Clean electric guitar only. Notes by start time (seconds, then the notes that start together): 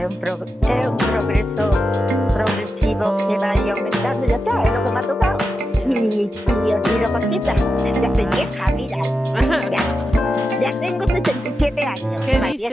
2.10 C4
2.83 D4
3.20 muted clean electric guitar stroke
3.57 C4
3.77 C4
4.29 D4
4.66 G4
5.03 muted clean electric guitar stroke
5.24 F4
5.61 D4
5.77 muted clean electric guitar stroke
5.96 C4
6.49 C4
7.23 G#3
7.96 C4
8.69 D4
9.05 muted clean electric guitar stroke
9.42 C4
9.63 C4
10.15 D4
10.52 G4
10.88 muted clean electric guitar stroke
11.10 F4
11.46 D4
11.61 muted clean electric guitar stroke
11.82 C4
12.34 C4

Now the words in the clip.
Es un, es un progreso progresivo que va ahí aumentando, ya está, es lo que me ha tocado. Y, y olvido cositas. Ya soy vieja, mira. Ya, ya tengo 67 años. ¿Qué dices?